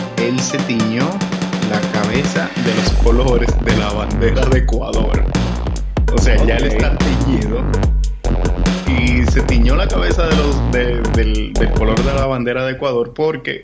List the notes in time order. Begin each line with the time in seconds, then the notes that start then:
Already playing: A#2 G3 D4 G4 C5, riser
0.18 C5, snare, closed hi-hat
0.38 snare, closed hi-hat
0.50 D5
0.59 snare, closed hi-hat
0.80 D5, snare, closed hi-hat
1.00 snare
1.12 closed hi-hat
1.21 snare, closed hi-hat
1.32 snare
1.42 snare, closed hi-hat
1.53 snare
1.62 snare, closed hi-hat
1.74 C5, snare
1.83 snare, closed hi-hat
1.94 snare
2.04 snare, closed hi-hat, reverse cymbal
2.15 snare
2.24 snare, closed hi-hat
2.36 snare
2.56 snare
2.66 snare
2.77 snare
2.86 G1, kick, closed hi-hat, crash
3.07 closed hi-hat
3.28 F1, closed hi-hat
3.49 kick, cross-stick, closed hi-hat
3.69 A#1, cross-stick, snare, closed hi-hat
3.90 closed hi-hat
4.11 G1, closed hi-hat
4.43 cross-stick, closed hi-hat
4.52 kick, closed hi-hat
4.73 closed hi-hat
4.93 F1, closed hi-hat
5.14 kick, cross-stick, closed hi-hat
5.35 A#1, cross-stick, snare, closed hi-hat
5.55 closed hi-hat
5.67 kick
5.76 closed hi-hat
5.97 kick
6.08 cross-stick, closed hi-hat
6.18 G1, kick, closed hi-hat
6.38 closed hi-hat
6.59 F1, closed hi-hat
6.80 kick, cross-stick, closed hi-hat
7.00 A#1, cross-stick, snare, closed hi-hat
7.21 closed hi-hat
7.42 G1, closed hi-hat
7.74 cross-stick, closed hi-hat
7.83 kick, closed hi-hat
8.04 closed hi-hat
8.24 F1, closed hi-hat
8.45 kick, cross-stick, closed hi-hat
8.66 cross-stick, snare, closed hi-hat
8.77 closed hi-hat
8.87 D2, closed hi-hat
8.98 kick
9.07 closed hi-hat
9.28 F1, kick
9.39 cross-stick, closed hi-hat
9.49 G1, kick, closed hi-hat
9.69 closed hi-hat
9.90 F1, closed hi-hat
10.11 kick, cross-stick, closed hi-hat
10.31 A#1, cross-stick, snare, closed hi-hat
10.52 closed hi-hat
10.73 G1, closed hi-hat
11.05 cross-stick, closed hi-hat
11.14 kick, closed hi-hat
11.35 closed hi-hat
11.56 F1, closed hi-hat
11.76 kick, cross-stick, closed hi-hat
11.97 A#1, cross-stick, snare, closed hi-hat
12.18 closed hi-hat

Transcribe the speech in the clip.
él se tiñó la cabeza de los colores de la bandera de Ecuador. O sea, ya él está teñido y se tiñó la cabeza de los, del, color de la bandera de Ecuador porque